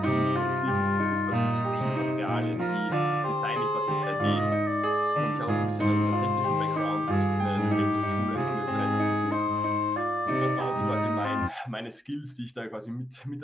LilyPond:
<<
  \new Staff \with { instrumentName = "Oboe" } { \time 9/8 \key aes \lydian \tempo 4. = 62 g'8 f'4. ees'4. r8 bes'8 | d''8 c''4~ c''16 d''8 ees''8 d''4~ d''16 aes'8 | c''4. g'8 aes'4 g'4 aes'8~ | aes'4 c''4 d''4 ees'4 f'8 | }
  \new Staff \with { instrumentName = "Grand piano" } { \time 9/8 \key aes \lydian ees'8 f'8 g'8 ees'8 f'8 g'8 ees'8 ees'8 f'8 | f'8 g'8 aes'8 g'8 f'8 ees'8 aes'8 d'8 f'8 | ees'8 f'8 g'8 ees'8 f'8 g''8 ees'8 ees'8 f'8 | c'8 ees'8 ees'8 ees'8 f'8 ees'8 g'8 ees'8 c'8 | }
  \new Staff \with { instrumentName = "Cello" } { \clef bass \time 9/8 \key aes \lydian c4 g,4 bes,8 r16 c8 r16 bes,8 f16 r16 | d8 r4 d8 aes,8 r4 d16 r16 aes,16 r16 | aes,4 ees4 g,8 r16 aes,8 r16 g,8 c16 r16 | aes,4~ aes,16 aes,8 r8. c8. aes,4 f,16 | }
>>